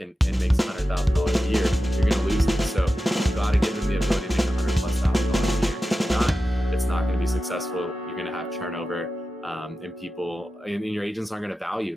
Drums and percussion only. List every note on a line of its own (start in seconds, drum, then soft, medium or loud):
0.21 kick loud
0.21 closed hi-hat medium
0.32 snare soft
0.40 closed hi-hat medium
0.50 kick medium
0.59 snare loud
0.59 closed hi-hat medium
0.69 snare soft
0.78 closed hi-hat medium
0.97 closed hi-hat medium
1.07 kick loud
1.15 kick loud
1.15 closed hi-hat medium
1.26 snare medium
1.34 snare loud
1.34 closed hi-hat medium
1.54 snare loud
1.54 closed hi-hat medium
1.64 snare loud
1.64 closed hi-hat medium
1.73 kick loud
1.73 closed hi-hat medium
1.83 snare soft
1.92 closed hi-hat medium
2.03 kick medium
2.11 snare loud
2.11 closed hi-hat medium
2.30 snare medium
2.30 closed hi-hat medium
2.40 kick loud
2.48 snare loud
2.48 closed hi-hat medium
2.59 snare loud
2.59 closed hi-hat medium
2.68 closed hi-hat medium
2.78 kick medium
2.87 kick medium
2.87 closed hi-hat medium
2.97 snare soft
3.06 snare medium
3.06 closed hi-hat medium
3.11 snare medium
3.11 closed hi-hat medium
3.15 snare medium
3.15 closed hi-hat medium
3.20 snare medium
3.20 closed hi-hat medium
3.25 kick loud
3.25 closed hi-hat medium
3.35 snare soft
3.43 closed hi-hat medium
3.54 kick loud
3.62 snare loud
3.62 closed hi-hat medium
3.73 snare soft
3.82 closed hi-hat medium
4.01 snare medium
4.01 closed hi-hat medium
4.11 snare loud
4.11 closed hi-hat medium
4.29 snare medium
4.29 closed hi-hat medium
4.39 snare loud
4.39 closed hi-hat medium
4.58 closed hi-hat medium
4.67 snare medium
4.77 kick loud
4.77 closed hi-hat medium
4.87 snare soft
4.96 closed hi-hat medium
5.05 kick loud
5.15 snare loud
5.15 closed hi-hat loud
5.34 snare loud
5.34 closed hi-hat medium
5.43 snare medium
5.43 closed hi-hat medium
5.48 snare medium
5.48 closed hi-hat medium
5.52 snare medium
5.52 closed hi-hat medium
5.62 snare loud
5.62 closed hi-hat medium
5.82 snare medium
5.82 closed hi-hat medium
5.90 snare loud
5.90 closed hi-hat medium
6.00 snare loud
6.00 closed hi-hat medium
6.10 snare loud
6.10 closed hi-hat medium
6.20 snare loud
6.20 closed hi-hat medium
6.28 kick loud
6.28 floor tom loud
6.28 ride bell medium